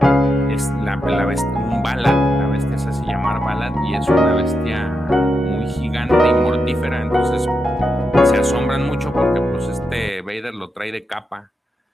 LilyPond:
<<
  \new Staff \with { instrumentName = "Grand piano" } { \time 6/8 \key cis \mixolydian \tempo 4. = 59 << { r2 ais''16 gis''16 eis''8 | r4. <eis'' gis''>16 <ais'' cis'''>16 <gis'' b''>8 ais''16 <eis'' gis''>16~ | <eis'' gis''>16 r2 r8. | r2 <fis'' ais''>16 <eis'' gis''>16 <dis'' fis''>16 <b' dis''>16~ |
<b' dis''>16 r2 r8. | } \\ { <cis' gis' b' eis''>4 r8 <cis' gis' b' dis'' eis''>4 r8 | <cis' gis' b' gis''>4 r2 | <cis' fis' ais' d'' dis''>4 r8 <cis' fis' ais' fis''>4 r8 | <b fis' ais' d'' dis''>4 r8 <b fis' ais' fis''>4 r8 |
<b eis' gis' cis''>4 r8 <b dis' eis' gis' cis''>4 r8 | } >> }
  \new Staff \with { instrumentName = "Grand piano" } { \clef bass \time 6/8 \key cis \mixolydian cis4. r4. | cis4. r4. | dis4. r4. | dis4. r4. |
cis4. r4. | }
  \new Staff \with { instrumentName = "Fingered electric bass" } { \clef bass \time 6/8 \key cis \mixolydian cis,4. b,,4 bis,,8 | cis,4. b,,4 d,8 | dis,4. cis,4 d,8 | dis,4. cis,4 bis,,8 |
cis,4. b,,4 eis,,8 | }
>>